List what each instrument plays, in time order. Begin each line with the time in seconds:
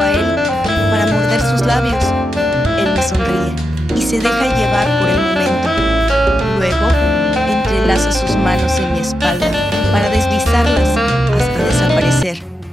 Already playing: upright bass D2, tenor saxophone D4
0.01 ride
0.13 upright bass F2, grand piano C4 E4 F4 A4, tenor saxophone E4, kick, ride
0.37 tenor saxophone D4
0.45 hi-hat pedal, ride
0.49 tenor saxophone C4
0.64 upright bass G#2, snare, ride
0.69 tenor saxophone E4
0.76 upright bass G2, grand piano F3 A#3 D4 A4
1.07 upright bass B1, hi-hat pedal, ride
1.11 tenor saxophone D4
1.27 snare
1.39 upright bass C2, tenor saxophone A#3, kick, ride
1.57 tenor saxophone G3, grand piano A#3 D4 E4 G4
1.70 tenor saxophone A#3, hi-hat pedal, ride
1.89 tenor saxophone C4, kick, ride
2.01 upright bass F2, grand piano A3 C4 D4 G4, kick, ride
2.32 tenor saxophone D4, hi-hat pedal, ride
2.43 upright bass A2
2.52 upright bass C3, ride
2.64 upright bass A2, tenor saxophone E4, kick, ride
2.85 tenor saxophone D4
2.95 upright bass E2, tenor saxophone C4, hi-hat pedal, ride
3.14 kick, ride
3.19 tenor saxophone A#3
3.25 upright bass D#2, grand piano F#3 A#3 C#4 F4
3.57 hi-hat pedal, ride
3.77 ride
3.89 upright bass G#1, grand piano F#3 A#3 C4 D#4, kick, ride
4.20 hi-hat pedal, ride
4.25 tenor saxophone A#3
4.39 ride
4.44 tenor saxophone C4
4.50 upright bass A#1, kick, ride
4.62 snare
4.72 snare
4.82 upright bass B1, hi-hat pedal, ride
4.86 tenor saxophone D4
5.01 grand piano F3 A3 C4 D4, ride
5.14 upright bass F2, tenor saxophone E4, kick, ride
5.36 tenor saxophone D4
5.46 grand piano F3 A3 C4 D4, tenor saxophone C4, hi-hat pedal, ride
5.65 tenor saxophone E4, ride
5.77 upright bass A1, grand piano G3 A3 C#4 E4, kick, ride
6.08 tenor saxophone C#4, snare, hi-hat pedal, ride
6.27 grand piano G3 A3 C#4 G4, kick, ride
6.39 upright bass E1, tenor saxophone A3, kick, ride
6.60 tenor saxophone G3
6.70 upright bass C#2, tenor saxophone E4, hi-hat pedal, ride
6.90 tenor saxophone D4, kick, ride
7.01 upright bass D2, grand piano F3 A3 C4 E4
7.33 tenor saxophone C4, hi-hat pedal, ride
7.52 muted upright bass stroke, ride
7.64 upright bass A1, tenor saxophone A3, kick, ride
7.84 grand piano F3 A3 C4 F4
7.95 tenor saxophone D4, hi-hat pedal, ride
8.15 tenor saxophone C4, ride
8.27 upright bass A1, grand piano G3 A3 C4 D#4, kick, ride
8.58 upright bass D#2, hi-hat pedal, ride
8.77 ride
8.89 upright bass D2, kick
9.20 tenor saxophone D4, hi-hat pedal, ride
9.30 upright bass C2
9.40 upright bass A1, grand piano G2 F3 A3 A#3 D4, tenor saxophone D#4, snare, ride
9.52 upright bass G1, tenor saxophone D4, kick, ride
9.72 tenor saxophone D4, snare, ride
9.83 upright bass G2, grand piano F3 G3 A3 A#3 D4, hi-hat pedal
9.94 snare
10.03 tenor saxophone C4, muted upright bass stroke, snare, ride
10.14 upright bass F2, kick, ride
10.45 upright bass D#2, tenor saxophone A#3, kick, hi-hat pedal, ride
10.64 tenor saxophone D4, snare, ride
10.76 upright bass D2, grand piano D3 F3 G#3 C4 D4, tenor saxophone C4, kick, ride
10.96 tenor saxophone A#3
11.08 upright bass C2, kick, hi-hat pedal, ride
11.27 tenor saxophone G#3, ride
11.39 upright bass G1, tenor saxophone B3, kick, ride
11.59 grand piano F3 G3 A3 B3 D4, tenor saxophone A3, snare
11.70 upright bass B1, tenor saxophone D4, kick, hi-hat pedal, ride
11.89 tenor saxophone D#4, snare, ride
12.01 upright bass C2, grand piano D#3 G3 A#3 C4 D4, tenor saxophone D4, kick, ride